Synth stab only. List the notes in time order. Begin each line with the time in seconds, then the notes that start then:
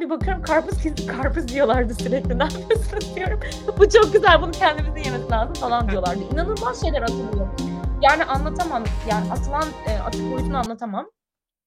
0.21 F3 G#3 D#4 G4
0.97 F3 G#3 D#4 G4
1.99 F3 G#3 D#4 G4
2.24 F3 G#3 D#4 G4
3.01 F3 G#3 D#4 G4
4.02 D3 G#3 C4 G4
4.28 D3 G#3 C4 G4
5.04 D3 G#3 C4 G4
6.06 F3 C4 C#4 G4
6.31 F3 C4 C#4 G4
7.07 F3 C4 C#4 G4
7.58 F3 C4 C#4 F4
8.34 F3 G#3 D#4 G4
9.11 F3 G#3 D#4 G4
10.12 F3 G#3 D#4 G4
10.38 F3 G#3 D#4 G4